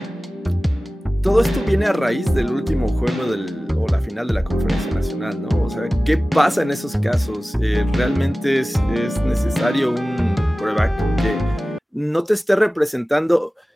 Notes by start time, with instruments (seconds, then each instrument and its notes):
Already playing: synth keys F3 G3 A#3 D4 G4
0.04 closed hi-hat
0.24 closed hi-hat
0.45 fm bass F2, closed hi-hat
0.64 kick, snare, closed hi-hat
0.86 closed hi-hat
1.05 fm bass G1
1.25 synth keys F3 G3 A#3 D4 G4, closed hi-hat
1.45 snare, closed hi-hat
1.67 fm bass D2, closed hi-hat
1.86 closed hi-hat
2.07 closed hi-hat
2.25 fm bass F1, synth keys F3 G#3 C4 D#4 G4, kick, closed hi-hat
2.48 closed hi-hat
2.67 fm bass F1, closed hi-hat
2.88 fm bass A#1, closed hi-hat
3.07 snare, closed hi-hat
3.29 closed hi-hat
3.48 closed hi-hat
3.69 fm bass D#2, closed hi-hat
3.88 fm bass C2, kick, closed hi-hat
4.10 closed hi-hat
4.29 fm bass D#1, kick
4.49 fm bass F1, synth keys F3 G#3 C4 D#4 G4, closed hi-hat
4.70 snare, closed hi-hat
4.91 fm bass F1, closed hi-hat
5.10 closed hi-hat
5.32 closed hi-hat
5.49 fm bass A#1, synth keys F3 G#3 A#3 D4 G#4, kick, closed hi-hat
5.72 closed hi-hat
5.91 fm bass A#1, kick, closed hi-hat
6.13 fm bass D2, closed hi-hat
6.32 snare, closed hi-hat
6.53 closed hi-hat
6.72 closed hi-hat
6.94 fm bass G#2, closed hi-hat
7.13 kick, snare, closed hi-hat
7.35 closed hi-hat
7.54 fm bass A#1
7.73 synth keys F3 G#3 A#3 D4 G#4, closed hi-hat
7.94 snare, closed hi-hat
8.15 fm bass F2, closed hi-hat
8.35 closed hi-hat
8.56 closed hi-hat
8.74 fm bass G#1, synth keys D#3 F3 G#3 A#3 C4, tenor saxophone C4, kick, closed hi-hat
8.96 tenor saxophone D4, closed hi-hat
9.15 fm bass G#1, closed hi-hat
9.37 fm bass C2, closed hi-hat
9.55 tenor saxophone D#4, snare, closed hi-hat
9.78 closed hi-hat
9.96 tenor saxophone G4, closed hi-hat
10.18 fm bass F2, closed hi-hat
10.37 fm bass D#2, tenor saxophone G#4, kick, closed hi-hat
10.58 tenor saxophone G4, closed hi-hat
10.78 fm bass F1, kick
10.97 fm bass G#1, synth keys D#3 F3 A#3 C4 G#4, closed hi-hat
11.18 tenor saxophone F4, snare, closed hi-hat
11.40 fm bass G#1, closed hi-hat
11.58 tenor saxophone D4, closed hi-hat